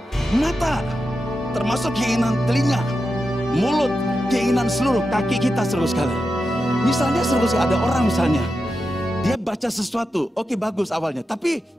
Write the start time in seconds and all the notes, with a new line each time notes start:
Already playing: A3
0.10 B1 B2 A3 D4 F#4 D5 A5, concert bass drum, crash
2.96 G3 G4 G5
3.00 G3
5.75 E1 E2 F#3 B3 F#4 E5 B5
8.63 F#1 F#2 A3 C#4 C#5 A5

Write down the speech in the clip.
mata, termasuk keinginan telinga, mulut, keinginan seluruh kaki kita saudara sekalian. Misalnya saudara sekalian, ada orang misalnya, dia baca sesuatu, oke bagus awalnya, tapi